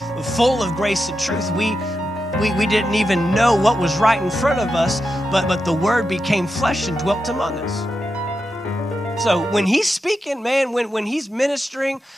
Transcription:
0.00 0.23 A#1 medium
0.00 0.28 C#4 medium
0.00 0.09 C#5 medium
0.00 0.28 A#5 medium
0.00 0.28 B5 medium
0.09 0.25 C#5 medium
0.26 1.27 D#2 medium
0.26 0.54 C#5 medium
0.43 0.71 A#5 medium
0.52 0.72 C#4 medium
0.60 0.77 B5 medium
0.77 1.05 C#5 medium
0.95 1.23 A#5 medium
1.12 1.29 C#5 medium
1.29 2.29 F#2 medium
1.29 1.57 D#5 medium
1.47 1.74 A#5 medium
1.55 1.76 D#4 medium
1.63 1.81 B5 medium
1.81 2.09 D#5 medium
1.99 2.26 A#5 medium
2.16 2.33 D#5 medium
2.33 3.30 D#2 medium
2.33 2.60 C5 medium
2.49 2.76 G#5 medium
2.57 2.78 C4 medium
2.66 2.83 A#5 medium
2.83 3.10 C5 medium
3.00 3.26 G#5 medium
3.16 3.33 C5 medium
3.32 4.30 C#2 medium
3.32 3.59 C#5 medium
3.49 3.76 G#5 medium
3.57 3.77 C#4 medium
3.65 3.82 A#5 medium
3.82 4.09 C#5 medium
3.99 4.26 G#5 medium
4.16 4.33 C#5 medium
4.33 4.85 D#2 medium
4.33 4.61 B4 medium
4.51 4.79 F#5 medium
4.59 4.81 B3 medium
4.68 4.87 G#5 medium
4.86 5.41 C#2 medium
4.86 5.16 C#5 medium
5.05 5.35 G#5 medium
5.14 5.37 C#4 medium
5.24 5.43 A#5 medium
5.42 6.52 F#2 medium
5.42 5.73 C#5 medium
5.62 5.92 A#5 medium
5.71 5.94 C#4 soft
5.81 6.00 B5 medium
5.99 6.30 C#5 medium
6.19 6.49 A#5 medium
6.38 6.56 C#5 medium
6.55 7.59 D#2 medium
6.69 6.91 D#4 medium
6.83 7.04 A#4 medium
6.96 7.18 F#5 medium
7.09 7.31 A#5 medium
7.24 7.45 D#5 medium
7.36 7.58 A#4 medium
7.49 7.63 D#4 medium
7.62 8.61 G#2 medium
7.75 7.96 F4 medium
7.88 8.09 B4 medium
8.02 8.22 F5 medium
8.15 8.34 B5 medium
8.27 8.47 F5 medium
8.39 8.59 B4 medium
8.52 8.64 F4 medium
8.65 9.65 G#2 medium
8.78 8.98 D4 medium
8.91 9.12 A#4 medium
9.05 9.25 F5 medium
9.17 9.37 A#5 medium
9.30 9.50 D5 medium
9.43 9.63 A#4 medium
9.56 9.66 D4 medium

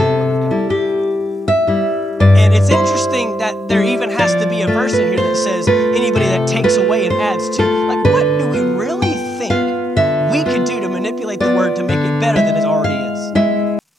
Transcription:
0.00 0.49 C3 medium
0.00 0.67 A4 medium
0.51 1.66 G3 soft
0.51 1.67 E4 medium
0.70 1.46 G4 medium
1.48 2.16 E5 medium
1.67 2.70 G3 soft
1.67 2.70 E4 medium
2.20 2.69 G2 medium
2.20 2.68 D5 medium
2.71 3.69 G3 soft
2.71 3.69 E4 medium
2.71 4.14 C5 medium
3.70 4.14 G3 medium
3.70 4.14 E4 medium
4.18 4.66 F3 medium
4.18 4.91 D5 medium
4.67 5.66 A3 soft
4.67 5.67 F4 medium
4.93 5.17 B4 medium
5.17 5.65 C5 medium
5.67 6.62 A3 medium
5.67 6.63 F4 medium
5.67 6.13 B4 medium
6.16 6.62 C3 medium
6.16 6.61 A4 medium
6.64 7.58 A3 medium
6.64 7.58 F4 medium
6.64 7.09 B4 medium
7.10 7.56 C5 medium
7.59 8.02 A3 medium
7.59 8.02 F4 medium
7.59 8.04 A4 medium
8.05 8.52 D3 medium
8.05 8.98 B4 medium
8.53 9.49 B3 medium
8.53 9.49 F4 medium
9.02 9.48 G5 loud
9.50 10.44 B3 medium
9.50 10.44 F4 medium
9.50 9.95 F5 medium
9.96 10.42 D3 medium
9.96 11.36 E5 medium
10.46 11.40 B3 medium
10.46 11.39 F4 medium
11.40 11.85 B3 soft
11.40 11.85 F4 medium
11.40 12.33 D5 medium
11.89 12.35 D3 medium
12.36 13.34 G#3 soft
12.36 13.34 E4 soft
12.36 12.83 E5 medium
12.84 13.33 F5 medium
13.35 13.79 G#3 medium
13.35 13.79 E4 medium
13.35 13.79 E5 medium

